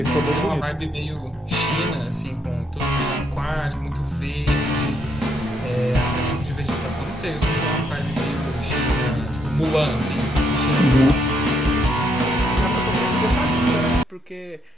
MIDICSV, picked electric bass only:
0, 0, Header, 1, 2, 480
1, 0, Start_track
1, 0, Tempo, 368098
1, 67, Time_signature, 4, 2, 24, 8
1, 18295, End_track
2, 0, Start_track
2, 0, Title_t, "Picked electric bass"
2, 0, Program_c, 0, 34
2, 56, Note_on_c, 0, 28, 93
2, 258, Note_off_c, 0, 28, 0
2, 307, Note_on_c, 0, 28, 82
2, 505, Note_off_c, 0, 28, 0
2, 546, Note_on_c, 0, 28, 85
2, 745, Note_off_c, 0, 28, 0
2, 793, Note_on_c, 0, 28, 87
2, 989, Note_off_c, 0, 28, 0
2, 1024, Note_on_c, 0, 28, 93
2, 1224, Note_off_c, 0, 28, 0
2, 1257, Note_on_c, 0, 28, 82
2, 1460, Note_off_c, 0, 28, 0
2, 1503, Note_on_c, 0, 32, 80
2, 1705, Note_off_c, 0, 32, 0
2, 1736, Note_on_c, 0, 32, 78
2, 1941, Note_off_c, 0, 32, 0
2, 1975, Note_on_c, 0, 33, 89
2, 2181, Note_off_c, 0, 33, 0
2, 2215, Note_on_c, 0, 33, 81
2, 2421, Note_off_c, 0, 33, 0
2, 2454, Note_on_c, 0, 33, 87
2, 2660, Note_off_c, 0, 33, 0
2, 2697, Note_on_c, 0, 33, 87
2, 2903, Note_off_c, 0, 33, 0
2, 2931, Note_on_c, 0, 33, 90
2, 3139, Note_off_c, 0, 33, 0
2, 3187, Note_on_c, 0, 40, 84
2, 3389, Note_off_c, 0, 40, 0
2, 3423, Note_on_c, 0, 28, 87
2, 3627, Note_off_c, 0, 28, 0
2, 3668, Note_on_c, 0, 37, 83
2, 3870, Note_off_c, 0, 37, 0
2, 3908, Note_on_c, 0, 47, 92
2, 4110, Note_off_c, 0, 47, 0
2, 4159, Note_on_c, 0, 37, 88
2, 4357, Note_off_c, 0, 37, 0
2, 4395, Note_on_c, 0, 37, 85
2, 4595, Note_off_c, 0, 37, 0
2, 4628, Note_on_c, 0, 37, 89
2, 4831, Note_off_c, 0, 37, 0
2, 4866, Note_on_c, 0, 37, 93
2, 5070, Note_off_c, 0, 37, 0
2, 5104, Note_on_c, 0, 37, 86
2, 5309, Note_off_c, 0, 37, 0
2, 5362, Note_on_c, 0, 40, 85
2, 5560, Note_off_c, 0, 40, 0
2, 5599, Note_on_c, 0, 37, 78
2, 5798, Note_off_c, 0, 37, 0
2, 5837, Note_on_c, 0, 38, 92
2, 6037, Note_off_c, 0, 38, 0
2, 6086, Note_on_c, 0, 38, 80
2, 6282, Note_off_c, 0, 38, 0
2, 6321, Note_on_c, 0, 38, 90
2, 6519, Note_off_c, 0, 38, 0
2, 6563, Note_on_c, 0, 38, 92
2, 6760, Note_off_c, 0, 38, 0
2, 6815, Note_on_c, 0, 38, 96
2, 7008, Note_off_c, 0, 38, 0
2, 7057, Note_on_c, 0, 45, 79
2, 7249, Note_off_c, 0, 45, 0
2, 7293, Note_on_c, 0, 33, 83
2, 7487, Note_off_c, 0, 33, 0
2, 7523, Note_on_c, 0, 45, 83
2, 7720, Note_off_c, 0, 45, 0
2, 7760, Note_on_c, 0, 28, 91
2, 7959, Note_off_c, 0, 28, 0
2, 8010, Note_on_c, 0, 28, 83
2, 8205, Note_off_c, 0, 28, 0
2, 8248, Note_on_c, 0, 28, 88
2, 8444, Note_off_c, 0, 28, 0
2, 8495, Note_on_c, 0, 28, 93
2, 8688, Note_off_c, 0, 28, 0
2, 8729, Note_on_c, 0, 28, 95
2, 8924, Note_off_c, 0, 28, 0
2, 8966, Note_on_c, 0, 28, 86
2, 9162, Note_off_c, 0, 28, 0
2, 9212, Note_on_c, 0, 32, 88
2, 9406, Note_off_c, 0, 32, 0
2, 9454, Note_on_c, 0, 32, 88
2, 9647, Note_off_c, 0, 32, 0
2, 9680, Note_on_c, 0, 33, 91
2, 9878, Note_off_c, 0, 33, 0
2, 9923, Note_on_c, 0, 33, 86
2, 10120, Note_off_c, 0, 33, 0
2, 10158, Note_on_c, 0, 33, 86
2, 10357, Note_off_c, 0, 33, 0
2, 10404, Note_on_c, 0, 33, 92
2, 10601, Note_off_c, 0, 33, 0
2, 10647, Note_on_c, 0, 33, 97
2, 10842, Note_off_c, 0, 33, 0
2, 10881, Note_on_c, 0, 40, 85
2, 11079, Note_off_c, 0, 40, 0
2, 11120, Note_on_c, 0, 28, 93
2, 11318, Note_off_c, 0, 28, 0
2, 11355, Note_on_c, 0, 38, 85
2, 11555, Note_off_c, 0, 38, 0
2, 11603, Note_on_c, 0, 47, 93
2, 11799, Note_off_c, 0, 47, 0
2, 11846, Note_on_c, 0, 38, 90
2, 12041, Note_off_c, 0, 38, 0
2, 12091, Note_on_c, 0, 38, 92
2, 12284, Note_off_c, 0, 38, 0
2, 12316, Note_on_c, 0, 38, 98
2, 12515, Note_off_c, 0, 38, 0
2, 12559, Note_on_c, 0, 38, 101
2, 12757, Note_off_c, 0, 38, 0
2, 12799, Note_on_c, 0, 38, 85
2, 12997, Note_off_c, 0, 38, 0
2, 13031, Note_on_c, 0, 42, 90
2, 13232, Note_off_c, 0, 42, 0
2, 13273, Note_on_c, 0, 38, 84
2, 13473, Note_off_c, 0, 38, 0
2, 13516, Note_on_c, 0, 38, 85
2, 13732, Note_off_c, 0, 38, 0
2, 13748, Note_on_c, 0, 38, 84
2, 13967, Note_off_c, 0, 38, 0
2, 13988, Note_on_c, 0, 38, 83
2, 14207, Note_off_c, 0, 38, 0
2, 14234, Note_on_c, 0, 38, 93
2, 14450, Note_off_c, 0, 38, 0
2, 14470, Note_on_c, 0, 38, 101
2, 14902, Note_off_c, 0, 38, 0
2, 14937, Note_on_c, 0, 38, 86
2, 15160, Note_off_c, 0, 38, 0
2, 15202, Note_on_c, 0, 38, 82
2, 15436, Note_on_c, 0, 35, 96
2, 15455, Note_off_c, 0, 38, 0
2, 15864, Note_off_c, 0, 35, 0
2, 15906, Note_on_c, 0, 33, 93
2, 16124, Note_off_c, 0, 33, 0
2, 16155, Note_on_c, 0, 35, 99
2, 16369, Note_off_c, 0, 35, 0
2, 16398, Note_on_c, 0, 45, 101
2, 16610, Note_off_c, 0, 45, 0
2, 16620, Note_on_c, 0, 35, 84
2, 16839, Note_off_c, 0, 35, 0
2, 16859, Note_on_c, 0, 47, 86
2, 17079, Note_off_c, 0, 47, 0
2, 17103, Note_on_c, 0, 42, 88
2, 17352, Note_on_c, 0, 28, 98
2, 17372, Note_off_c, 0, 42, 0
2, 17576, Note_off_c, 0, 28, 0
2, 17584, Note_on_c, 0, 28, 96
2, 17816, Note_off_c, 0, 28, 0
2, 17827, Note_on_c, 0, 32, 97
2, 18057, Note_off_c, 0, 32, 0
2, 18069, Note_on_c, 0, 28, 92
2, 18293, Note_off_c, 0, 28, 0
2, 18295, End_track
0, 0, End_of_file